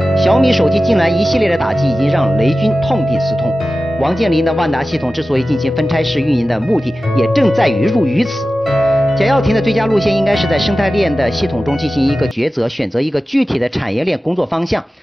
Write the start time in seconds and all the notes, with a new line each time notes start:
Already playing: F#1 F#2 G#4 A#4 C#5
0.01 E5
0.27 A#4
0.53 E5
0.76 G#4
1.02 E5
1.25 A#4
1.49 E5
1.73 C#3 A#4
1.99 E5
2.23 A#4
2.48 E5
2.71 G#4
2.94 E5
3.15 A#4
3.39 E5
3.60 E2 D#5
4.06 B4
4.48 G#4
4.91 D#5
5.35 B2 B4
5.79 D#5
6.22 G#4
6.62 D#5
7.03 A2 C#5
7.44 B4
7.84 G#4
8.25 C#5
8.66 C#2 E5
9.08 B4
9.49 G#4
9.90 E5
10.33 E2 F#5
10.78 D#5
11.24 G#4
11.68 F#5
12.07 B2 D#5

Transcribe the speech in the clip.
小米手机近来一系列的打击，已经让雷军痛定思痛。王健林的万达系统之所以进行分拆式运营的目的，也正在于入于此。贾跃亭的最佳路线应该是在生态链的系统中进行一个抉择，选择一个具体的产业链工作方向。